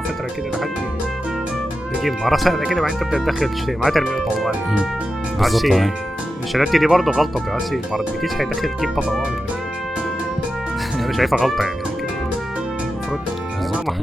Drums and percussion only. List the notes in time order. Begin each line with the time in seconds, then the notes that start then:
0.05 cowbell, high conga, claves, maracas
0.29 cowbell, high conga, maracas
0.53 cowbell, high conga, maracas
0.76 cowbell, high conga, low conga, claves, maracas
1.00 cowbell, high conga, maracas
1.24 high conga, maracas
1.47 cowbell, high conga, claves, maracas
1.71 cowbell, high conga, maracas
1.94 cowbell, high conga, maracas
2.18 high conga, claves, maracas
2.41 cowbell, high conga, maracas
2.65 cowbell, high conga, maracas
2.88 cowbell, high conga, claves, maracas
3.14 maracas
3.36 cowbell, high conga, maracas
3.59 cowbell, high conga, maracas
3.82 cowbell, high conga, claves, maracas
4.07 cowbell, high conga, maracas
4.30 cowbell, high conga, maracas
4.54 cowbell, high conga, low conga, claves, maracas
4.77 cowbell, high conga, low conga, maracas
5.00 high conga, maracas
5.24 cowbell, high conga, claves, maracas
5.48 cowbell, maracas
5.71 cowbell, maracas
5.95 high conga, claves, maracas
6.18 cowbell, high conga, maracas
6.43 cowbell, high conga, maracas
6.66 cowbell, high conga, claves, maracas
6.90 maracas
7.13 cowbell, maracas
7.36 cowbell, high conga, maracas
7.60 cowbell, high conga, claves, maracas
7.83 cowbell, high conga, maracas
8.07 cowbell, high conga, maracas
8.30 cowbell, high conga, low conga, claves, maracas
8.53 cowbell, high conga, maracas
8.78 maracas
9.01 cowbell, high conga, claves, maracas
9.25 cowbell, high conga, maracas
9.48 cowbell, high conga, maracas
9.73 high conga, claves, maracas
9.96 cowbell, high conga, maracas
10.20 cowbell, high conga, maracas
10.43 cowbell, high conga, claves, maracas
10.68 high conga, maracas
10.90 cowbell, high conga, maracas
11.14 cowbell, high conga, maracas
11.38 cowbell, high conga, claves, maracas
11.61 cowbell, high conga, maracas
11.85 cowbell, high conga, maracas
12.08 cowbell, high conga, low conga, claves, maracas
12.32 cowbell, high conga, maracas
12.55 high conga, maracas
12.79 cowbell, high conga, claves, maracas
13.03 cowbell, maracas
13.26 cowbell, high conga, maracas
13.49 high conga, claves, maracas
13.73 cowbell, high conga, maracas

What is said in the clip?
فترة كده لحد تجي مباراة سهلة كده بعدين تبدأ تدخل شيء ما ترمية طوالي. بالضبط هاي. انشيلوتي دي برضه غلطته هسي مباراه بيتيس حيدخل كيبا طوالي يا رجل أنا شايفها غلطة يعني لكن ما المفروض يعني بالضبط، ما.